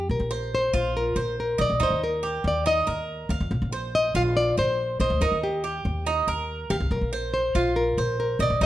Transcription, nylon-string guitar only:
Already playing: G4
0.11 A#4
0.55 C5
0.97 A#4
1.40 A#4
1.61 D5
1.83 C5
2.04 A#4
2.48 D5
2.67 D#5
3.95 D#5
4.17 F5
4.37 D5
4.59 C5
5.01 C5
5.22 A#4
5.44 G4
6.70 G4
6.92 A#4
7.34 C5
7.76 A#4
8.20 A#4
8.42 D5

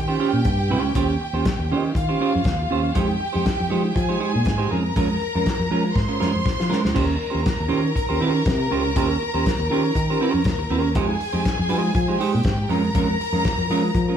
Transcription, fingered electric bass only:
Already playing: D#3
0.33 A#2
0.45 G2
0.70 C#2
0.96 D#2
1.33 D#2
1.59 D#2
1.72 D#3
1.95 D#3
2.35 F2
2.45 D#2
2.71 D#2
2.96 F2
3.35 F2
3.60 F2
3.71 F3
3.96 F3
4.35 A#2
4.46 G#2
4.71 F2
4.97 F2
5.35 F2
5.59 F2
5.71 F3
5.95 G#2
6.21 F2
6.35 F2
6.60 F3
6.85 C#2
6.96 D#2
7.34 D#2
7.60 D#2
7.72 D#3
8.10 D#2
8.22 D#3
8.46 C3
8.71 C#2
8.96 D#2
9.34 D#2
9.59 D#2
9.70 D#3
9.96 D#3
10.34 F2
10.45 D#2
10.70 D#2
10.95 F2
11.33 F2
11.59 F2
11.70 F3
11.95 F3
12.34 A#2
12.45 G#2
12.69 F2
12.95 F2
13.32 F2
13.57 F2
13.70 F3
13.95 F3

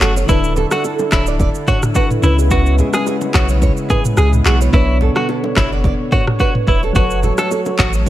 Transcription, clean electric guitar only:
0.01 F#4
0.29 E4
0.72 F#4
1.12 E4
1.68 F#4
1.96 F#4
2.24 E4
2.51 F#4
2.94 G#4
3.35 F#4
3.90 G#4
4.18 G#4
4.46 F#4
4.74 E4
5.17 F#4
5.57 E4
6.12 F#4
6.40 F#4
6.68 E4
6.96 F#4
7.39 A4
7.79 F#4

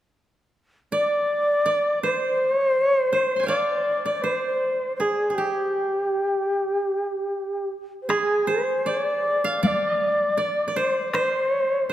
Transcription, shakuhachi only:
0.93 D5
2.03 C5
2.54 C#5
2.67 C5
2.82 C#5
2.96 C5
3.48 D5
4.15 D5
4.22 C5
4.96 C5
5.01 G#4
5.34 G4
8.02 C5
8.09 G#4
8.49 C5
8.89 D5
9.63 D5 F5
10.76 C5
11.13 C5

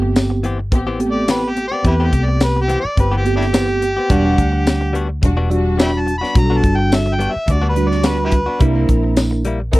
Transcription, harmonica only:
1.11 D5
1.31 B4
1.49 G4
1.68 D5
1.87 E4 G4 B4
2.05 G4
2.25 D5
2.43 B4
2.62 G4
2.80 D5
3.00 B4
3.18 G4
3.36 D4 E4 G4
5.82 E5 G5 B5
6.00 A5
6.18 B5
6.38 A#5
6.57 A5
6.76 G5
6.95 E5
7.14 G5
7.32 E5
7.51 D5
7.70 B4
7.88 D5
8.06 B4
8.25 E4 G4 B4

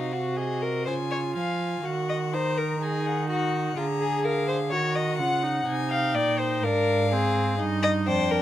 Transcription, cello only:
Already playing: C3
0.86 C#3
1.36 F3
1.84 D#3
3.77 D3
4.71 D#3
5.19 C#3
5.66 C3
6.14 A#2
6.62 G#2
7.59 G2
8.07 F2

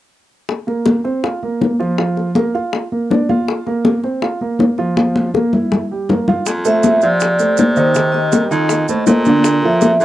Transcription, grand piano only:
0.67 A#3 A#4
1.04 C4 C5
1.23 F4 F5
1.43 A#3 A#4
1.80 F3 F4
1.98 F3 F4
2.35 A#3 A#4
2.55 F4 F5
2.92 A#3 A#4
3.10 D4 D5
3.29 F4 F5
3.67 A#3 A#4
4.04 C4 C5
4.23 F4 F5
4.41 A#3 A#4
4.78 F3 F4
4.97 F3 F4
5.34 A#3 A#4
5.53 E4 E5
5.91 G3 G4
6.10 A#3 A#4
6.28 F4 F5
6.65 A3 A4 C5
7.03 F3 F4 F5
7.39 A3 A4 C5
7.77 D#3 D#4 D#5
7.95 D#3 D#4 D#5
8.31 G3 G4 A#4
8.51 D#3 D#4 D#5
8.89 A3 A4 C5
9.08 A3 A4 C5
9.26 D3 D4 D5
9.64 F3 F4 A4
10.00 D3 D4 D5

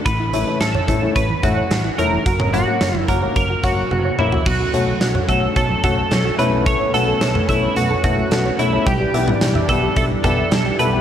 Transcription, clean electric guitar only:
0.06 B4
0.61 A4
1.16 B4
1.43 F#4
1.98 A#4
2.54 F#4
2.99 E4
3.09 A#4
3.36 A#4
3.64 F#4
4.19 E4
4.46 F#4
5.29 A4
5.56 A4
5.84 A4
6.39 B4
6.66 C#5
6.94 A4
7.49 E4
7.77 F#4
8.04 F#4
8.59 E4
8.87 G4
9.69 A4
9.97 A4
10.24 A4
10.79 B4

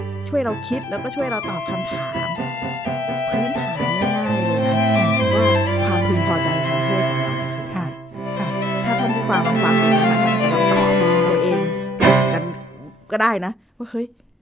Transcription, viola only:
0.00 G4
0.47 E4
0.72 E4
0.95 E4
1.19 E4
1.44 E4
1.67 E4
1.91 E4
2.13 E4
2.37 B3
2.61 B3
2.85 B3
3.08 B3
3.31 B3
3.55 B3
3.79 B3
4.02 B3
4.25 C4
5.18 E4
5.68 F4
6.16 E4
6.65 E4
8.14 G3
9.09 A3
10.52 G3
11.00 F3
11.25 F3
11.50 G3
12.00 G3

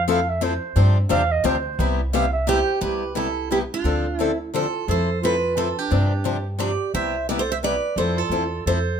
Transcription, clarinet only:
0.08 F5
0.29 E5
0.43 C5
1.10 F5
1.32 D#5
1.45 C5
2.14 F5
2.33 E5
2.49 C5
2.82 G4
3.15 E4
3.50 E4
3.73 D4
4.18 C#4
4.53 F4
4.87 A4
5.21 F4
5.56 F4
5.78 D4
6.59 G4
6.94 C5
7.29 B4
7.40 A4
7.51 C5
7.62 B4
7.97 A4
8.17 F4
8.66 A4

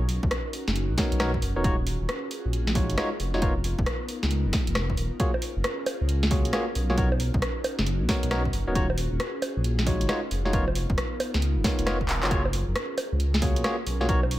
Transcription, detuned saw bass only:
Already playing: B1
0.23 B1
0.68 F#1
0.90 B1
1.12 B1
1.42 F#1
1.56 D#1
2.01 D#1
2.45 A#1
2.90 F#1
3.20 F1
3.79 F1
4.23 C#2
4.45 F1
4.68 F1
4.98 D#1
5.56 F#1
6.01 C#2
6.45 A#1
6.75 B1
7.34 B1
7.79 F#1
8.01 B1
8.23 B1
8.53 F#1
8.68 D#1
9.12 D#1
9.56 A#1
10.01 F#1
10.31 F1
10.90 F1
11.34 C#2
11.57 F1
11.79 F1
12.09 D#1
12.23 F#1
12.68 F#1
13.12 C#2
13.56 A#1
13.86 B1

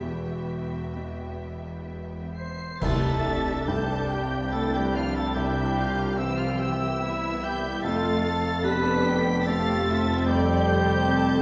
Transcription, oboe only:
2.37 C5
2.81 A4
3.67 G4
4.52 A4
4.74 G4
4.94 F4
5.15 A4
5.35 G4
6.17 E4
6.37 F4
6.59 E4
7.43 G4
7.84 A4
8.64 B4
9.46 A4
10.27 G4

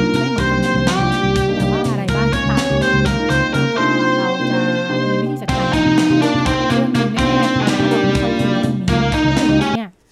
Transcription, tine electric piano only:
Already playing: A#3 D4 D#4 F4
0.38 A#3 D4 D#4 G4
1.00 A#3 D4 D#4 F4
1.48 A#3 D4 D#4 G4
1.62 G5
1.72 D#5
1.85 C5
2.08 G#3 A#3 D#4 F4
2.69 G#3 A#3 D#4 G4
3.17 G#3 A#3 D#4 F4
3.79 C3 A#3 D4 D#4 F4
4.39 C3 A#3 D4 D#4 F4
4.89 C3 A#3 D4 D#4 G4
5.01 D#5
5.26 G5
5.50 A#3 D4 D#4 F4
6.11 A#3 D4 D#4 F4
6.59 A#3 D4 D#4 F4
7.18 A#3 D4 D#4 F4
7.79 A#3 D4 D#4 G4
8.27 A#3 D4 D#4 F4
8.88 G#3 A#3 D#4 F4
9.48 G#3 A#3 D#4 G4

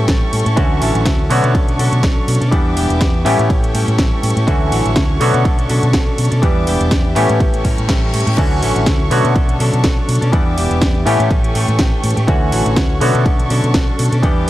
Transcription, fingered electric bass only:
0.08 A1
0.33 A2
0.46 A2
0.57 D2
0.82 A1
0.95 A1
1.30 B2
1.44 B2
1.55 B1
1.79 B2
1.93 B2
2.04 B1
2.28 B2
2.41 B2
2.52 E2
2.77 E1
2.90 E1
3.01 E2
3.26 A2
3.39 A2
3.50 A1
3.74 A2
3.88 A2
3.99 A1
4.23 A2
4.37 A2
4.48 D2
4.72 A1
4.85 A1
4.96 D2
5.21 B2
5.34 B2
5.45 B1
5.70 B2
5.83 B2
5.94 B1
6.18 B2
6.32 B2
6.43 E2
6.67 E1
6.81 E1
7.16 A2
7.30 A2
7.40 A1
7.65 A2
7.78 A2
7.89 A1
8.14 A2
8.27 A2
8.38 D2
8.62 A1
8.76 A1
8.87 D2
9.11 B2
9.25 B2
9.36 B1
9.60 B2
9.73 B2
9.84 B1
10.09 B2
10.22 B2
10.33 E2
10.57 E1
10.71 E1
11.06 A2
11.20 A2
11.31 A1
11.55 A2
11.68 A2
11.79 A1
12.04 A2
12.17 A2
12.28 D2
12.52 A1
12.66 A1
13.01 B2
13.15 B2
13.26 B1
13.50 B2
13.64 B2
13.74 B1
13.99 B2
14.12 B2
14.23 E2

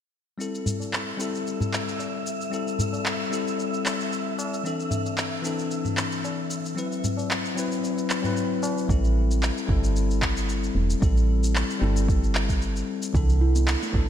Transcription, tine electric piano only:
0.38 G3 C4 E4 A4
1.17 G3 C4 E4 A4
2.50 G3 C4 E4 A4
3.30 G3 C4 E4
3.34 A4
4.64 E3 C4 D4 A4
5.42 E3 C4 D4
5.46 A4
6.75 F#3 C4 E4 B4
7.55 F#3 C4 E4
7.59 B4
8.22 F#3 C4 E4
8.26 B4
8.88 G3 C4 E4 A4
9.67 G3 C4 E4
9.72 A4
11.00 G3 C4 E4 A4
11.79 G3 C4 E4
11.84 A4
13.13 E3 D4 A4
13.92 E3 D4 A4

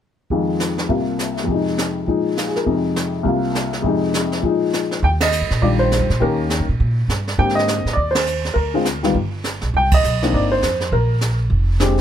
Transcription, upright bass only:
5.03 D#2
5.42 G2
5.51 A#2
5.62 A#1
5.99 F2
6.10 A#2
6.21 D#2
6.59 G2
6.69 A#2
6.80 A#2
7.08 G2
7.38 G#2
7.85 A2
7.97 D#2
8.55 D2
9.14 G1
9.62 B1
9.74 C2
10.04 B1
10.33 G1
10.63 F2
10.92 A#1
11.50 F1

